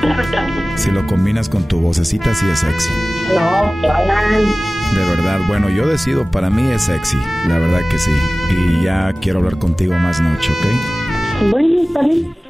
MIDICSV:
0, 0, Header, 1, 5, 480
1, 0, Start_track
1, 0, Tempo, 480384
1, 33, Time_signature, 4, 2, 24, 8
1, 11512, End_track
2, 0, Start_track
2, 0, Title_t, "Muted trumpet"
2, 0, Program_c, 0, 59
2, 0, Note_on_c, 0, 64, 92
2, 1713, Note_off_c, 0, 64, 0
2, 2202, Note_on_c, 0, 64, 101
2, 2681, Note_on_c, 0, 71, 113
2, 2696, Note_off_c, 0, 64, 0
2, 3389, Note_on_c, 0, 69, 99
2, 3404, Note_off_c, 0, 71, 0
2, 3616, Note_off_c, 0, 69, 0
2, 3622, Note_on_c, 0, 68, 110
2, 5554, Note_on_c, 0, 66, 80
2, 5569, Note_off_c, 0, 68, 0
2, 5789, Note_on_c, 0, 64, 75
2, 5804, Note_off_c, 0, 66, 0
2, 6240, Note_off_c, 0, 64, 0
2, 6513, Note_on_c, 0, 68, 90
2, 7232, Note_on_c, 0, 69, 96
2, 7247, Note_off_c, 0, 68, 0
2, 7469, Note_off_c, 0, 69, 0
2, 7475, Note_on_c, 0, 71, 111
2, 9354, Note_off_c, 0, 71, 0
2, 9897, Note_on_c, 0, 64, 93
2, 10332, Note_off_c, 0, 64, 0
2, 10367, Note_on_c, 0, 71, 104
2, 11079, Note_on_c, 0, 69, 102
2, 11094, Note_off_c, 0, 71, 0
2, 11324, Note_on_c, 0, 68, 107
2, 11339, Note_off_c, 0, 69, 0
2, 11512, Note_off_c, 0, 68, 0
2, 11512, End_track
3, 0, Start_track
3, 0, Title_t, "Steel-string acoustic guitar"
3, 0, Program_c, 1, 25
3, 0, Note_on_c, 1, 64, 64
3, 14, Note_on_c, 1, 40, 71
3, 26, Note_on_c, 1, 52, 67
3, 32, Note_on_c, 1, 56, 63
3, 42, Note_on_c, 1, 59, 58
3, 735, Note_on_c, 1, 49, 58
3, 961, Note_off_c, 1, 52, 0
3, 964, Note_off_c, 1, 56, 0
3, 982, Note_off_c, 1, 40, 0
3, 982, Note_on_c, 1, 50, 74
3, 983, Note_off_c, 1, 49, 0
3, 984, Note_off_c, 1, 59, 0
3, 988, Note_on_c, 1, 57, 51
3, 988, Note_on_c, 1, 62, 62
3, 1447, Note_off_c, 1, 57, 0
3, 1456, Note_off_c, 1, 62, 0
3, 1459, Note_on_c, 1, 57, 62
3, 1468, Note_on_c, 1, 62, 61
3, 1696, Note_off_c, 1, 64, 0
3, 1700, Note_on_c, 1, 66, 69
3, 1917, Note_off_c, 1, 57, 0
3, 1918, Note_off_c, 1, 66, 0
3, 1922, Note_off_c, 1, 62, 0
3, 1935, Note_on_c, 1, 40, 66
3, 1940, Note_off_c, 1, 50, 0
3, 1944, Note_on_c, 1, 52, 51
3, 1947, Note_on_c, 1, 56, 67
3, 1953, Note_on_c, 1, 59, 56
3, 1962, Note_on_c, 1, 68, 72
3, 2409, Note_off_c, 1, 52, 0
3, 2416, Note_off_c, 1, 59, 0
3, 2421, Note_on_c, 1, 52, 61
3, 2428, Note_on_c, 1, 59, 63
3, 2668, Note_off_c, 1, 59, 0
3, 2877, Note_off_c, 1, 52, 0
3, 2881, Note_off_c, 1, 56, 0
3, 2888, Note_off_c, 1, 68, 0
3, 2900, Note_on_c, 1, 45, 69
3, 2902, Note_off_c, 1, 40, 0
3, 2909, Note_on_c, 1, 52, 59
3, 2920, Note_on_c, 1, 57, 59
3, 2924, Note_on_c, 1, 61, 62
3, 2932, Note_on_c, 1, 64, 67
3, 3373, Note_off_c, 1, 52, 0
3, 3380, Note_off_c, 1, 64, 0
3, 3385, Note_on_c, 1, 52, 62
3, 3392, Note_on_c, 1, 64, 62
3, 3625, Note_off_c, 1, 61, 0
3, 3637, Note_on_c, 1, 61, 59
3, 3839, Note_off_c, 1, 52, 0
3, 3845, Note_off_c, 1, 61, 0
3, 3846, Note_off_c, 1, 57, 0
3, 3854, Note_on_c, 1, 40, 72
3, 3863, Note_off_c, 1, 45, 0
3, 3868, Note_on_c, 1, 52, 60
3, 3874, Note_on_c, 1, 56, 64
3, 3884, Note_on_c, 1, 59, 50
3, 4331, Note_off_c, 1, 52, 0
3, 4340, Note_off_c, 1, 59, 0
3, 4343, Note_on_c, 1, 52, 61
3, 4352, Note_on_c, 1, 59, 57
3, 4582, Note_off_c, 1, 59, 0
3, 4594, Note_on_c, 1, 59, 58
3, 4798, Note_off_c, 1, 52, 0
3, 4805, Note_off_c, 1, 56, 0
3, 4820, Note_off_c, 1, 40, 0
3, 4827, Note_on_c, 1, 50, 71
3, 4829, Note_off_c, 1, 64, 0
3, 4831, Note_off_c, 1, 59, 0
3, 4833, Note_on_c, 1, 66, 62
3, 5515, Note_off_c, 1, 50, 0
3, 5527, Note_on_c, 1, 50, 61
3, 5763, Note_off_c, 1, 66, 0
3, 5777, Note_off_c, 1, 50, 0
3, 5782, Note_on_c, 1, 59, 50
3, 6259, Note_on_c, 1, 42, 62
3, 6504, Note_off_c, 1, 42, 0
3, 6508, Note_on_c, 1, 44, 60
3, 6743, Note_off_c, 1, 59, 0
3, 6747, Note_on_c, 1, 61, 57
3, 6748, Note_off_c, 1, 44, 0
3, 7216, Note_on_c, 1, 52, 60
3, 7225, Note_on_c, 1, 64, 64
3, 7463, Note_off_c, 1, 61, 0
3, 7475, Note_on_c, 1, 61, 59
3, 7676, Note_off_c, 1, 52, 0
3, 7685, Note_off_c, 1, 61, 0
3, 7714, Note_on_c, 1, 40, 72
3, 7719, Note_on_c, 1, 59, 55
3, 8188, Note_off_c, 1, 64, 0
3, 8188, Note_on_c, 1, 52, 66
3, 8203, Note_on_c, 1, 68, 68
3, 8433, Note_off_c, 1, 59, 0
3, 8447, Note_on_c, 1, 59, 56
3, 8642, Note_off_c, 1, 52, 0
3, 8650, Note_off_c, 1, 68, 0
3, 8668, Note_on_c, 1, 50, 72
3, 8674, Note_off_c, 1, 40, 0
3, 8678, Note_off_c, 1, 59, 0
3, 8682, Note_on_c, 1, 66, 68
3, 9149, Note_off_c, 1, 66, 0
3, 9153, Note_on_c, 1, 57, 60
3, 9161, Note_on_c, 1, 66, 70
3, 9396, Note_off_c, 1, 66, 0
3, 9422, Note_on_c, 1, 66, 67
3, 9605, Note_off_c, 1, 57, 0
3, 9620, Note_off_c, 1, 66, 0
3, 9630, Note_off_c, 1, 50, 0
3, 9653, Note_on_c, 1, 40, 72
3, 10118, Note_on_c, 1, 52, 63
3, 10130, Note_on_c, 1, 59, 58
3, 10343, Note_off_c, 1, 59, 0
3, 10355, Note_on_c, 1, 59, 57
3, 10568, Note_off_c, 1, 52, 0
3, 10588, Note_off_c, 1, 59, 0
3, 10599, Note_on_c, 1, 45, 71
3, 10603, Note_off_c, 1, 40, 0
3, 10604, Note_on_c, 1, 59, 52
3, 10722, Note_off_c, 1, 59, 0
3, 10722, Note_on_c, 1, 61, 47
3, 11065, Note_on_c, 1, 52, 62
3, 11071, Note_on_c, 1, 64, 62
3, 11284, Note_off_c, 1, 61, 0
3, 11512, Note_off_c, 1, 45, 0
3, 11512, Note_off_c, 1, 52, 0
3, 11512, Note_off_c, 1, 64, 0
3, 11512, End_track
4, 0, Start_track
4, 0, Title_t, "Upright bass"
4, 0, Program_c, 2, 32
4, 31, Note_on_c, 2, 28, 92
4, 711, Note_off_c, 2, 28, 0
4, 750, Note_on_c, 2, 33, 91
4, 972, Note_off_c, 2, 33, 0
4, 993, Note_on_c, 2, 38, 98
4, 1214, Note_off_c, 2, 38, 0
4, 1235, Note_on_c, 2, 38, 83
4, 1676, Note_off_c, 2, 38, 0
4, 1714, Note_on_c, 2, 39, 88
4, 1934, Note_off_c, 2, 39, 0
4, 1953, Note_on_c, 2, 40, 95
4, 2631, Note_off_c, 2, 40, 0
4, 2670, Note_on_c, 2, 40, 86
4, 2891, Note_off_c, 2, 40, 0
4, 2913, Note_on_c, 2, 33, 96
4, 3133, Note_off_c, 2, 33, 0
4, 3156, Note_on_c, 2, 33, 85
4, 3596, Note_off_c, 2, 33, 0
4, 3620, Note_on_c, 2, 40, 91
4, 3845, Note_off_c, 2, 40, 0
4, 3857, Note_on_c, 2, 28, 98
4, 4542, Note_off_c, 2, 28, 0
4, 4571, Note_on_c, 2, 33, 84
4, 4801, Note_off_c, 2, 33, 0
4, 4816, Note_on_c, 2, 38, 92
4, 5043, Note_off_c, 2, 38, 0
4, 5061, Note_on_c, 2, 38, 86
4, 5508, Note_off_c, 2, 38, 0
4, 5539, Note_on_c, 2, 38, 86
4, 5765, Note_off_c, 2, 38, 0
4, 5784, Note_on_c, 2, 40, 98
4, 6466, Note_off_c, 2, 40, 0
4, 6497, Note_on_c, 2, 40, 89
4, 6724, Note_off_c, 2, 40, 0
4, 6741, Note_on_c, 2, 33, 90
4, 6966, Note_off_c, 2, 33, 0
4, 6975, Note_on_c, 2, 33, 80
4, 7425, Note_off_c, 2, 33, 0
4, 7457, Note_on_c, 2, 40, 93
4, 7685, Note_off_c, 2, 40, 0
4, 7701, Note_on_c, 2, 28, 97
4, 8386, Note_off_c, 2, 28, 0
4, 8426, Note_on_c, 2, 28, 93
4, 8650, Note_off_c, 2, 28, 0
4, 8661, Note_on_c, 2, 38, 100
4, 8887, Note_off_c, 2, 38, 0
4, 8898, Note_on_c, 2, 38, 84
4, 9348, Note_off_c, 2, 38, 0
4, 9383, Note_on_c, 2, 38, 99
4, 9609, Note_off_c, 2, 38, 0
4, 9630, Note_on_c, 2, 40, 88
4, 10311, Note_off_c, 2, 40, 0
4, 10345, Note_on_c, 2, 35, 88
4, 10570, Note_off_c, 2, 35, 0
4, 10590, Note_on_c, 2, 33, 100
4, 10813, Note_off_c, 2, 33, 0
4, 10840, Note_on_c, 2, 33, 89
4, 11280, Note_off_c, 2, 33, 0
4, 11310, Note_on_c, 2, 30, 94
4, 11512, Note_off_c, 2, 30, 0
4, 11512, End_track
5, 0, Start_track
5, 0, Title_t, "Muted steel-string acoustic guitar strokes"
5, 5773, Note_on_c, 9, 29, 74
5, 5873, Note_off_c, 9, 29, 0
5, 6734, Note_on_c, 9, 29, 73
5, 6834, Note_off_c, 9, 29, 0
5, 9658, Note_on_c, 9, 29, 63
5, 9758, Note_off_c, 9, 29, 0
5, 11296, Note_on_c, 9, 29, 62
5, 11396, Note_off_c, 9, 29, 0
5, 11512, End_track
0, 0, End_of_file